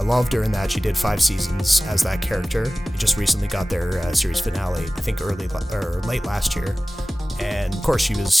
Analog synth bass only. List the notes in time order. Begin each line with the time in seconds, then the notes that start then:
0.01 F1
0.22 F1
0.54 F1
0.64 F1
0.86 F1
1.07 F1
1.38 F1
1.49 F1
1.70 F1
1.91 F2
2.23 C2
2.33 F1
2.55 D#1
2.76 D#1
3.07 F1
3.18 F1
3.39 F1
3.60 F1
3.92 F1
4.03 F1
4.24 F1
4.45 F1
4.76 F1
4.87 F1
5.08 F1
5.29 F2
5.61 C2
5.71 F1
5.93 D#1
6.14 D#1
6.45 G#1
6.56 G#1
6.77 F1
6.98 F1
7.30 F1
7.41 F1
7.62 F1
7.83 F1
8.14 F1
8.25 F1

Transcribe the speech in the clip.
loved her in that. She did five seasons as that character. They just recently got their uh, series finale. I think early or late last year. And of course, she was